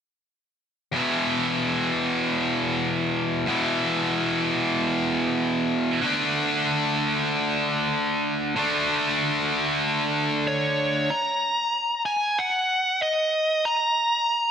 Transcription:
0.92 E2 B2
0.96 E3
3.46 E2 B2 E3
6.02 D3 A3 D4
8.56 D3 A3 D4
10.48 C#5
11.10 A#5
12.06 G#5
12.39 F#5
13.02 D#5
13.65 A#5

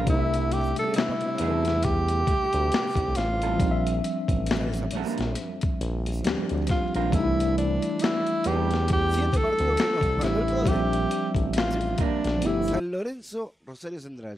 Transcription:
0.03 C2 C3 G3, kick, closed hi-hat
0.08 A3 D4 E4
0.13 D#4
0.19 E5
0.34 closed hi-hat
0.52 G4, closed hi-hat
0.76 A4, closed hi-hat
0.94 E4, muted clean electric guitar stroke, closed hi-hat
0.98 snare
1.21 closed hi-hat
1.38 E2 G3 C4 E4 A4, closed hi-hat
1.65 snare, closed hi-hat
1.83 G4, kick, closed hi-hat
2.08 closed hi-hat
2.27 D2, kick, closed hi-hat
2.53 D2, closed hi-hat
2.72 snare, closed hi-hat
2.95 C2, kick, closed hi-hat
3.15 A1 F4, snare, closed hi-hat
3.42 G3 C4 E4 A4, closed hi-hat
3.56 F3 G3
3.60 A#1 C4 D4, kick, closed hi-hat
3.65 D#4
3.71 E5
3.87 closed hi-hat
4.04 closed hi-hat
4.28 A1, kick, closed hi-hat
4.46 closed hi-hat
4.51 muted clean electric guitar stroke, snare
4.74 closed hi-hat
4.91 A#1, closed hi-hat
4.95 A#3 D4 G4 A#4
5.18 A#1, snare, closed hi-hat
5.35 closed hi-hat
5.61 kick, closed hi-hat
5.81 A#1, closed hi-hat
6.06 closed hi-hat
6.22 D2 F3 G3 C4 D4, closed hi-hat
6.27 G4, snare
6.49 D2, closed hi-hat
6.67 F4, kick, snare, closed hi-hat
6.95 A#1 A#3 D4 F4 G4 A#4, closed hi-hat
7.08 E3 G3
7.12 C2 A3 D4 E4, kick, closed hi-hat
7.17 D#4
7.23 E4
7.40 closed hi-hat
7.58 D4, closed hi-hat
7.82 closed hi-hat
7.99 E4, muted clean electric guitar stroke, closed hi-hat
8.04 snare
8.27 closed hi-hat
8.44 E2 G3 C4 E4 G4 A4, closed hi-hat
8.71 snare, closed hi-hat
8.88 kick, closed hi-hat
8.92 G4
9.14 closed hi-hat
9.33 D2 A4, kick, closed hi-hat
9.59 D2, closed hi-hat
9.77 snare, closed hi-hat
10.01 C2, kick, closed hi-hat
10.20 A1 E3 G3 A3 D4 E4, closed hi-hat
10.24 G4, snare
10.48 closed hi-hat
10.61 F3 G3
10.66 A#1 C4 D4 G4, kick, closed hi-hat
10.71 E5
10.93 closed hi-hat
11.11 closed hi-hat
11.35 A1, kick, closed hi-hat
11.53 muted clean electric guitar stroke, closed hi-hat
11.58 F4, snare
11.81 closed hi-hat
11.98 A#1 A#3 D4 G4 A#4, kick, closed hi-hat
12.02 D4
12.24 A#1, snare, closed hi-hat
12.37 F3 A3
12.42 G1 B3 E4, closed hi-hat
12.46 E4 G4
12.68 closed hi-hat

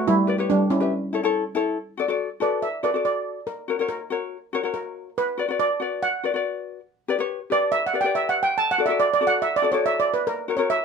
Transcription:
0.08 G3 E4
0.27 G4 B4 D5
0.38 G4 B4 C#5
0.50 G3 D4
0.70 C#4 E4
0.80 G4 B4 E5
1.13 E4 A4 C#5
1.23 E4 A4 C#5
1.55 E4 A4 C#5
1.97 F#4 A4 D5
2.08 F#4 A4 D5
2.40 F#4 A4 B4 D5
2.62 E5
2.83 F#4 A4 B4 D5
2.94 F#4 A4 D5
3.05 D5
3.47 A#4
3.68 F#4 A#4 C#5
3.79 F#4 A#4 C#5
3.89 A#4
4.10 F#4 A#4 C#5
4.53 F#4 A#4 C#5
4.63 F#4 A#4 C#5
4.74 A#4
5.18 B4
5.38 F#4 B4 D5
5.48 F#4 B4 D5
5.60 D5
5.80 F#4 B4 D5
6.03 F#5
6.24 F#4 B4 D5
6.34 F#4 B4 D5
7.08 G4 B4 D5
7.19 G4 B4 C#5
7.50 G4 B4 D5
7.72 E5
7.86 F#5
7.93 G4 B4 D5
8.01 G4 G5
8.05 B4 D5
8.15 E5
8.29 F#5
8.43 G5
8.58 A5
8.71 F#5
8.78 F#4 A4 D5
8.86 F#4 A4 E5
8.90 D5
9.00 D5
9.14 D5
9.21 F#4 A4 D5
9.27 F#5
9.42 E5
9.56 D5
9.62 F#4 A4 D5
9.72 F#4 A4 C#5 D5
9.86 E5
10.00 D5
10.14 B4
10.27 A#4
10.48 F#4 A#4 C#5
10.57 F#4 A#4 C#5
10.70 E5

